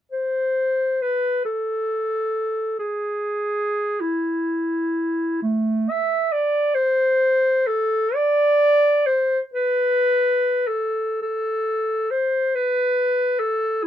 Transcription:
0.12 C5
1.02 B4
1.45 A4
2.79 G#4
4.01 E4
5.42 A3
5.90 E5
6.32 D5
6.74 C5
7.67 A4
8.15 D5
9.06 C5
9.54 B4
10.67 A4
11.22 A4
12.11 C5
12.55 B4
13.39 A4
13.83 E4

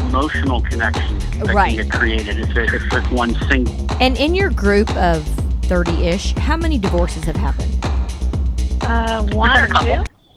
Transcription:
0.10 D#2, closed hi-hat, cabasa
0.22 open hi-hat, cabasa
0.34 D#2, closed hi-hat, cabasa
0.46 kick, closed hi-hat, cabasa
0.59 closed hi-hat
0.71 D#2, open hi-hat, cabasa
0.83 D#2, closed hi-hat, cabasa
0.95 kick, clap, closed hi-hat, cabasa
1.08 D#1, closed hi-hat, cabasa
1.20 open hi-hat, cabasa
1.32 D#2, finger snap, closed hi-hat, cabasa
1.45 kick, closed hi-hat, crash, cabasa
1.57 closed hi-hat
1.69 C#2, open hi-hat, cabasa
1.82 C#2, closed hi-hat, cabasa
1.94 kick, clap, closed hi-hat, cabasa
2.06 C#2, closed hi-hat
2.19 finger snap, open hi-hat, cabasa
2.31 C#2, closed hi-hat, cabasa
2.43 kick, closed hi-hat, cabasa
2.55 closed hi-hat
2.68 C#2, kick, open hi-hat, cabasa
2.80 C#2, closed hi-hat, cabasa
2.92 kick, clap, closed hi-hat, cabasa
3.05 C#2, finger snap, closed hi-hat
3.17 open hi-hat, cabasa
3.29 G#1, finger snap, closed hi-hat, cabasa
3.41 kick, closed hi-hat, cabasa
3.54 closed hi-hat
3.66 C#2, kick, open hi-hat, cabasa
3.78 C#2, closed hi-hat, cabasa
3.90 kick, clap, closed hi-hat, cabasa
4.03 C#2, closed hi-hat
4.15 open hi-hat, cabasa
4.28 C#2, closed hi-hat, cabasa
4.40 kick, closed hi-hat, cabasa
4.52 closed hi-hat
4.64 C#2, open hi-hat, cabasa
4.77 C#2, closed hi-hat, cabasa
4.89 kick, clap, closed hi-hat, cabasa
5.01 C#2, closed hi-hat
5.14 open hi-hat, cabasa
5.26 G#1, closed hi-hat, cabasa
5.38 kick, closed hi-hat, cabasa
5.51 closed hi-hat
5.63 B1, open hi-hat, cabasa
5.75 B1, closed hi-hat, cabasa
5.87 kick, clap, closed hi-hat, cabasa
6.00 B1, closed hi-hat
6.12 finger snap, open hi-hat, cabasa
6.24 B1, closed hi-hat, cabasa
6.37 kick, closed hi-hat, cabasa
6.49 closed hi-hat
6.61 B1, kick, open hi-hat, cabasa
6.74 B1, closed hi-hat, cabasa
6.86 kick, clap, closed hi-hat, cabasa
6.98 B1, finger snap, closed hi-hat
7.11 open hi-hat, cabasa
7.23 F#1, finger snap, closed hi-hat, cabasa
7.35 kick, closed hi-hat, cabasa
7.47 open hi-hat
7.60 B1, kick, open hi-hat, cabasa
7.72 B1, closed hi-hat, cabasa
7.84 kick, clap, closed hi-hat, cabasa
7.97 B1, closed hi-hat
8.09 open hi-hat, cabasa
8.21 B1, closed hi-hat, cabasa
8.33 kick, closed hi-hat, cabasa
8.46 closed hi-hat
8.58 B1, open hi-hat, cabasa
8.70 B1, closed hi-hat, cabasa
8.82 kick, clap, closed hi-hat, cabasa
8.95 B1, closed hi-hat, cabasa
9.07 open hi-hat, cabasa
9.20 B1, closed hi-hat, cabasa
9.32 kick, closed hi-hat, cabasa
9.44 closed hi-hat
9.56 D#2, open hi-hat, cabasa
9.69 D#2, closed hi-hat, cabasa
9.81 kick, clap, closed hi-hat, cabasa
9.93 D#2, closed hi-hat

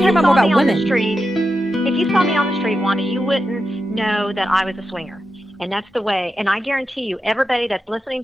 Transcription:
Already playing: G3 B3 E4 B4
0.25 B3
0.61 E4
0.98 A4
1.17 B4
1.36 E4
1.74 B3
2.09 G3
2.15 B3
2.20 D4 F#4
2.29 B4

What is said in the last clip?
you were talking about more me about on women. the street, if you saw me on the street, Wanda, you wouldn't know that I was a swinger. And that's the way. And I guarantee you, everybody that's listening